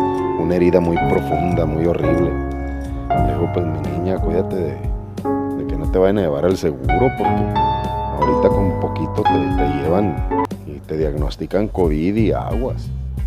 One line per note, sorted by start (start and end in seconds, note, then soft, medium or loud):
0.00 0.95 F#1 soft
0.00 0.95 C#4 soft
0.00 0.96 F#4 soft
0.00 0.96 F#5 medium
0.00 1.00 G#5 medium
0.00 0.97 A5 medium
0.96 3.10 C#2 medium
0.96 1.33 F#5 medium
1.32 2.05 F5 medium
2.03 3.10 C#4 soft
2.03 3.10 F4 soft
2.03 3.12 C#5 medium
3.10 7.24 B1 medium
3.10 6.93 F5 medium
4.22 5.87 G#3 soft
5.25 7.24 C#4 soft
5.25 7.24 G#4 medium
6.89 7.25 F#5 medium
7.24 9.24 G#2 medium
7.24 7.58 G#5 medium
7.56 8.23 A5 medium
8.22 9.25 B3 soft
8.22 9.24 B4 soft
8.22 9.27 B5 medium
9.25 10.45 F#2 medium
9.25 9.60 G#5 loud
9.58 10.30 F#5 medium
10.31 10.45 C#4 soft
10.31 10.45 A4 soft
10.31 10.38 A5 medium
10.38 10.45 B5 medium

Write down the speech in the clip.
una herida muy profunda, muy horrible. Le digo, pues mi niña, cuídate de, de que no te vayan a llevar al seguro porque ahorita con poquito te, llevan y te diagnostican COVID y aguas.